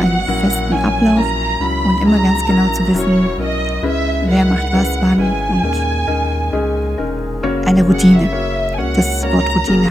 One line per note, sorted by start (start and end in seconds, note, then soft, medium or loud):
0.00 0.24 G#1 medium
0.00 0.30 D#3 medium
0.00 0.28 F#3 medium
0.00 0.30 B3 medium
0.00 0.30 D#4 medium
0.00 0.26 F#4 medium
0.00 0.29 G#4 medium
0.00 0.28 A#4 medium
0.00 0.30 C#5 medium
0.00 0.73 F#5 medium
0.27 1.56 A#1 medium
0.27 1.56 A#2 medium
0.27 0.69 F#3 medium
0.27 0.70 C#4 medium
0.27 0.70 E4 medium
0.27 0.70 A#4 medium
0.71 1.13 F#3 medium
0.71 1.13 C#4 medium
0.71 1.13 E4 medium
0.71 1.14 C#5 medium
0.71 1.17 G#5 medium
1.16 1.58 F#3 medium
1.16 1.58 C#4 medium
1.16 1.58 E4 medium
1.16 1.59 A#4 medium
1.16 1.62 A#5 medium
1.59 2.50 C#2 medium
1.59 2.03 F#3 medium
1.59 2.03 C#4 soft
1.59 2.03 E4 medium
1.59 2.03 F#4 medium
1.59 2.06 B5 medium
2.04 2.47 F#3 medium
2.04 2.47 C#4 medium
2.04 2.47 E4 medium
2.04 2.47 G#4 medium
2.04 2.91 A#5 medium
2.48 2.90 A#1 medium
2.48 2.91 F#3 medium
2.48 2.91 C#4 medium
2.48 2.91 E4 medium
2.48 2.91 A#4 medium
2.93 3.35 E1 medium
2.93 3.36 F#3 medium
2.93 3.36 C#4 medium
2.93 3.36 E4 medium
2.93 3.36 F#4 medium
2.98 3.40 C#5 medium
3.37 3.79 B1 medium
3.37 3.81 F#3 medium
3.37 3.81 C#4 medium
3.37 3.81 E4 medium
3.37 3.81 A#4 medium
3.42 3.82 D#5 medium
3.82 5.13 C#2 medium
3.82 5.13 C#3 medium
3.82 4.25 G#3 medium
3.82 4.25 C#4 medium
3.82 4.25 E4 medium
3.82 4.26 B4 medium
3.87 4.30 E5 medium
4.28 4.70 G#3 medium
4.28 4.70 C#4 medium
4.28 4.70 E4 medium
4.28 4.70 A#4 medium
4.28 5.15 F#5 medium
4.72 5.15 G#3 medium
4.72 5.15 C#4 medium
4.72 5.15 E4 medium
4.72 5.15 B4 medium
5.17 5.59 G#1 medium
5.17 5.60 G#3 medium
5.17 5.60 C#4 medium
5.17 5.60 E4 soft
5.17 5.60 B4 medium
5.22 6.97 G#5 medium
5.62 6.04 D#2 medium
5.62 6.95 A#2 soft
5.62 6.06 G#3 medium
5.62 6.06 C#4 medium
5.62 6.06 D#4 medium
5.62 6.06 A#4 medium
6.07 6.50 D#2 medium
6.07 6.51 G#3 medium
6.07 6.51 C#4 medium
6.07 6.51 D#4 medium
6.07 6.51 A#4 medium
6.52 6.95 C#2 medium
6.52 6.96 G#3 medium
6.52 6.96 C#4 medium
6.52 6.96 D#4 medium
6.52 6.97 G#4 medium
6.97 7.40 E1 medium
6.97 7.41 G#3 medium
6.97 7.41 C#4 medium
6.97 7.41 D#4 medium
6.97 7.41 A#4 medium
7.42 8.79 F#1 loud
7.42 8.74 C#3 medium
7.42 7.86 A#3 loud
7.42 7.86 C#4 medium
7.42 7.86 F#4 medium
7.42 7.86 C#5 loud
7.87 8.31 A#3 medium
7.87 8.31 C#4 medium
7.87 8.31 F#4 medium
7.87 8.31 G#4 medium
7.93 8.12 F#5 medium
8.15 8.74 E5 medium
8.32 8.76 A#3 medium
8.32 8.76 C#4 medium
8.32 8.76 F#4 medium
8.32 8.76 C#5 medium
8.73 8.79 G#5 soft
8.77 9.64 C#2 medium
8.77 9.21 A#3 medium
8.77 9.21 C#4 medium
8.77 9.21 F#4 medium
8.77 9.21 C#5 medium
8.77 9.25 F#5 medium
9.22 9.66 A#3 medium
9.22 9.65 C#4 medium
9.22 9.66 F#4 medium
9.22 9.66 C#5 medium
9.22 9.89 A#5 medium
9.67 9.89 F#1 loud
9.67 9.89 A#3 medium
9.67 9.89 C#4 medium
9.67 9.89 F#4 medium
9.67 9.89 G#4 medium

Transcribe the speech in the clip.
einen festen Ablauf und immer ganz genau zu wissen, wer macht was, wann und eine Routine. Das Wort Routine